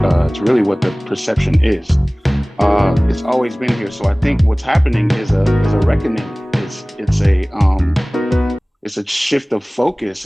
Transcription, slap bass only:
0, 0, Header, 1, 3, 480
1, 0, Start_track
1, 0, Key_signature, 5, "minor"
1, 0, Tempo, 714286
1, 73, Time_signature, 4, 2, 24, 8
1, 5770, End_track
2, 0, Start_track
2, 0, Title_t, "Slap bass"
2, 0, Program_c, 0, 36
2, 73, Note_on_c, 0, 30, 94
2, 166, Note_off_c, 0, 30, 0
2, 918, Note_on_c, 0, 30, 81
2, 1007, Note_off_c, 0, 30, 0
2, 1275, Note_on_c, 0, 30, 77
2, 1367, Note_off_c, 0, 30, 0
2, 1515, Note_on_c, 0, 37, 94
2, 1607, Note_off_c, 0, 37, 0
2, 1877, Note_on_c, 0, 28, 88
2, 1966, Note_off_c, 0, 28, 0
2, 1994, Note_on_c, 0, 34, 98
2, 2087, Note_off_c, 0, 34, 0
2, 2837, Note_on_c, 0, 34, 80
2, 2926, Note_off_c, 0, 34, 0
2, 3318, Note_on_c, 0, 46, 79
2, 3407, Note_off_c, 0, 46, 0
2, 3553, Note_on_c, 0, 32, 87
2, 3868, Note_off_c, 0, 32, 0
2, 3914, Note_on_c, 0, 32, 100
2, 4007, Note_off_c, 0, 32, 0
2, 4755, Note_on_c, 0, 32, 79
2, 4845, Note_off_c, 0, 32, 0
2, 5234, Note_on_c, 0, 39, 81
2, 5325, Note_off_c, 0, 39, 0
2, 5770, End_track
3, 0, Start_track
3, 0, Title_t, "Muted slap bass strokes"
3, 1398, Note_on_c, 9, 29, 41
3, 1465, Note_off_c, 9, 29, 0
3, 5770, End_track
0, 0, End_of_file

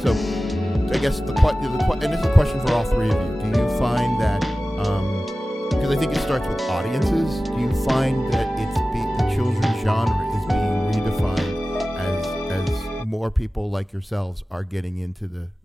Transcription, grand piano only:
0, 0, Header, 1, 2, 480
1, 0, Start_track
1, 0, Key_signature, 3, "minor"
1, 0, Tempo, 869565
1, 36, Time_signature, 4, 2, 24, 8
1, 7207, End_track
2, 0, Start_track
2, 0, Title_t, "Grand piano"
2, 0, Program_c, 0, 0
2, 751, Note_on_c, 0, 81, 106
2, 977, Note_off_c, 0, 81, 0
2, 990, Note_on_c, 0, 78, 106
2, 1022, Note_off_c, 0, 78, 0
2, 1131, Note_on_c, 0, 76, 88
2, 1231, Note_on_c, 0, 73, 92
2, 1237, Note_off_c, 0, 76, 0
2, 1468, Note_on_c, 0, 71, 85
2, 1481, Note_off_c, 0, 73, 0
2, 1600, Note_off_c, 0, 71, 0
2, 1608, Note_on_c, 0, 71, 86
2, 1708, Note_on_c, 0, 73, 88
2, 1715, Note_off_c, 0, 71, 0
2, 1763, Note_off_c, 0, 73, 0
2, 1949, Note_on_c, 0, 74, 99
2, 2189, Note_on_c, 0, 81, 99
2, 2199, Note_off_c, 0, 74, 0
2, 3131, Note_off_c, 0, 81, 0
2, 4597, Note_on_c, 0, 79, 96
2, 4820, Note_off_c, 0, 79, 0
2, 4835, Note_on_c, 0, 81, 100
2, 4965, Note_off_c, 0, 81, 0
2, 4974, Note_on_c, 0, 81, 95
2, 5073, Note_on_c, 0, 78, 97
2, 5078, Note_off_c, 0, 81, 0
2, 5127, Note_off_c, 0, 78, 0
2, 5313, Note_on_c, 0, 79, 94
2, 5345, Note_off_c, 0, 79, 0
2, 5455, Note_on_c, 0, 83, 102
2, 5554, Note_on_c, 0, 81, 103
2, 5559, Note_off_c, 0, 83, 0
2, 5778, Note_off_c, 0, 81, 0
2, 5794, Note_on_c, 0, 78, 107
2, 6488, Note_on_c, 0, 75, 68
2, 6510, Note_off_c, 0, 78, 0
2, 6514, Note_on_c, 0, 76, 85
2, 6515, Note_off_c, 0, 75, 0
2, 6653, Note_on_c, 0, 74, 78
2, 6658, Note_off_c, 0, 76, 0
2, 7207, Note_off_c, 0, 74, 0
2, 7207, End_track
0, 0, End_of_file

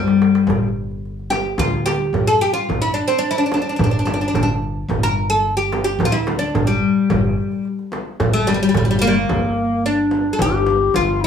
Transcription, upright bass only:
0, 0, Header, 1, 2, 480
1, 0, Start_track
1, 0, Tempo, 550964
1, 418, Time_signature, 4, 2, 24, 8
1, 9817, End_track
2, 0, Start_track
2, 0, Title_t, "Upright bass"
2, 0, Program_c, 0, 32
2, 0, Note_on_c, 0, 31, 77
2, 382, Note_off_c, 0, 31, 0
2, 410, Note_on_c, 0, 31, 80
2, 1343, Note_off_c, 0, 31, 0
2, 1377, Note_on_c, 0, 38, 84
2, 1826, Note_off_c, 0, 38, 0
2, 1855, Note_on_c, 0, 31, 78
2, 2079, Note_off_c, 0, 31, 0
2, 2342, Note_on_c, 0, 31, 90
2, 2563, Note_off_c, 0, 31, 0
2, 3303, Note_on_c, 0, 31, 93
2, 3752, Note_off_c, 0, 31, 0
2, 3781, Note_on_c, 0, 31, 81
2, 4231, Note_off_c, 0, 31, 0
2, 4256, Note_on_c, 0, 31, 91
2, 5189, Note_off_c, 0, 31, 0
2, 5216, Note_on_c, 0, 38, 89
2, 5668, Note_off_c, 0, 38, 0
2, 5710, Note_on_c, 0, 31, 83
2, 5930, Note_off_c, 0, 31, 0
2, 6186, Note_on_c, 0, 31, 102
2, 6407, Note_off_c, 0, 31, 0
2, 7146, Note_on_c, 0, 31, 93
2, 7591, Note_off_c, 0, 31, 0
2, 7622, Note_on_c, 0, 31, 85
2, 8068, Note_off_c, 0, 31, 0
2, 8106, Note_on_c, 0, 31, 83
2, 9026, Note_off_c, 0, 31, 0
2, 9053, Note_on_c, 0, 31, 86
2, 9499, Note_off_c, 0, 31, 0
2, 9531, Note_on_c, 0, 31, 83
2, 9817, Note_off_c, 0, 31, 0
2, 9817, End_track
0, 0, End_of_file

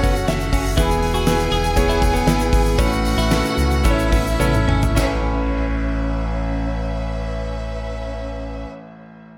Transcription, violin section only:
0, 0, Header, 1, 2, 480
1, 0, Start_track
1, 0, Key_signature, 3, "major"
1, 0, Tempo, 497925
1, 745, Time_signature, 4, 2, 24, 8
1, 2191, Tempo, 525855
1, 3631, Tempo, 562324
1, 4591, Tempo, 580833
1, 8229, End_track
2, 0, Start_track
2, 0, Title_t, "Violin section"
2, 0, Program_c, 0, 48
2, 0, Note_on_c, 0, 66, 78
2, 0, Note_on_c, 0, 78, 86
2, 705, Note_off_c, 0, 66, 0
2, 706, Note_off_c, 0, 78, 0
2, 743, Note_on_c, 0, 68, 88
2, 743, Note_on_c, 0, 80, 95
2, 2623, Note_off_c, 0, 68, 0
2, 2623, Note_off_c, 0, 80, 0
2, 2659, Note_on_c, 0, 78, 97
2, 2660, Note_on_c, 0, 66, 86
2, 3611, Note_off_c, 0, 66, 0
2, 3611, Note_off_c, 0, 78, 0
2, 3628, Note_on_c, 0, 64, 86
2, 3628, Note_on_c, 0, 76, 90
2, 4570, Note_off_c, 0, 76, 0
2, 4571, Note_off_c, 0, 64, 0
2, 4587, Note_on_c, 0, 61, 87
2, 4589, Note_on_c, 0, 71, 87
2, 4590, Note_on_c, 0, 76, 96
2, 7632, Note_off_c, 0, 61, 0
2, 7634, Note_off_c, 0, 71, 0
2, 7635, Note_off_c, 0, 76, 0
2, 8229, End_track
0, 0, End_of_file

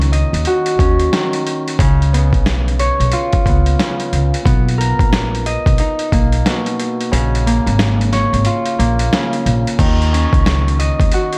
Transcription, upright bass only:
0, 0, Header, 1, 2, 480
1, 0, Start_track
1, 0, Key_signature, -6, "minor"
1, 0, Tempo, 666667
1, 1288, Time_signature, 4, 2, 24, 8
1, 8193, End_track
2, 0, Start_track
2, 0, Title_t, "Upright bass"
2, 0, Program_c, 0, 32
2, 0, Note_on_c, 0, 37, 92
2, 158, Note_off_c, 0, 37, 0
2, 238, Note_on_c, 0, 39, 86
2, 314, Note_off_c, 0, 39, 0
2, 570, Note_on_c, 0, 39, 87
2, 770, Note_off_c, 0, 39, 0
2, 1290, Note_on_c, 0, 37, 98
2, 1677, Note_off_c, 0, 37, 0
2, 1677, Note_on_c, 0, 35, 91
2, 2078, Note_off_c, 0, 35, 0
2, 2159, Note_on_c, 0, 35, 87
2, 2235, Note_off_c, 0, 35, 0
2, 2491, Note_on_c, 0, 37, 94
2, 2691, Note_off_c, 0, 37, 0
2, 2971, Note_on_c, 0, 37, 86
2, 3093, Note_off_c, 0, 37, 0
2, 3209, Note_on_c, 0, 35, 98
2, 3533, Note_off_c, 0, 35, 0
2, 3597, Note_on_c, 0, 34, 90
2, 3998, Note_off_c, 0, 34, 0
2, 4077, Note_on_c, 0, 35, 91
2, 4154, Note_off_c, 0, 35, 0
2, 4410, Note_on_c, 0, 35, 79
2, 4610, Note_off_c, 0, 35, 0
2, 5131, Note_on_c, 0, 34, 101
2, 5455, Note_off_c, 0, 34, 0
2, 5518, Note_on_c, 0, 32, 94
2, 5919, Note_off_c, 0, 32, 0
2, 5997, Note_on_c, 0, 32, 89
2, 6074, Note_off_c, 0, 32, 0
2, 6331, Note_on_c, 0, 34, 92
2, 6531, Note_off_c, 0, 34, 0
2, 6812, Note_on_c, 0, 34, 90
2, 6933, Note_off_c, 0, 34, 0
2, 7049, Note_on_c, 0, 39, 106
2, 7373, Note_off_c, 0, 39, 0
2, 7437, Note_on_c, 0, 37, 89
2, 7838, Note_off_c, 0, 37, 0
2, 7919, Note_on_c, 0, 39, 88
2, 7995, Note_off_c, 0, 39, 0
2, 8193, End_track
0, 0, End_of_file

